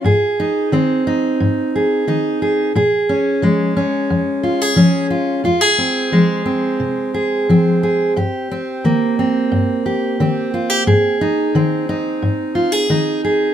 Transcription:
\new Staff \with { instrumentName = "Steel-string acoustic guitar" } { \time 4/4 \key bes \dorian \tempo 4 = 89 << { aes'8 ees'8 c'8 ees'4 aes'8 ees'8 aes'8 | aes'8 des'8 aes8 des'4 f'16 aes'16 des'8 f'8 | f'16 aes'16 c'8 aes8 c'4 aes'8 c'8 aes'8 | g'8 c'8 bes8 c'4 g'8 c'8 f'16 g'16 |
aes'8 ees'8 c'8 ees'4 f'16 aes'16 ees'8 aes'8 | } \\ { aes,4 ees4 aes,4 ees4 | bes,4 f4 f,4 f4 | f,4 f4 c4 f4 | g,4 ees4 g,4 ees4 |
aes,4 ees4 aes,4 ees4 | } >> }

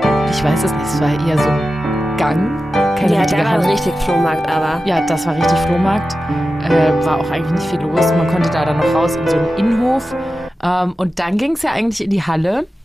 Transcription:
<<
  \new Staff \with { instrumentName = "Grand piano" } { \time 6/8 \key g \major \tempo 4. = 46 << { d''4. d''4. | g''8 fis''8 a''8 g''8 g''8 fis''8 | g''4. b'4. | e''8 d''8 c''8 b'4. | } \\ { <g' a'>4. <fis' a'>4. | <b' d''>4. r4. | <b' d''>4. <d' g'>4. | <a' c''>4. r4. | } >> }
  \new Staff \with { instrumentName = "Grand piano" } { \clef bass \time 6/8 \key g \major d,8 a,8 d8 d,8 a,8 d8 | g,8 d8 b8 g'4 d'8 | e,8 b,8 d8 b4 g8 | e,8 b,8 e8 e'4 c'8 | }
>>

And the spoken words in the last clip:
ich weiß es nicht, es war eher so ein Gang. Keine ja, richtige da war Halle. richtig Flohmarkt, aber. Ja, das war richtig Flohmarkt. Äh, war auch eigentlich nicht viel los. Man konnte da dann noch raus in so einen Innenhof. Ähm, und dann ging es ja eigentlich in die Halle,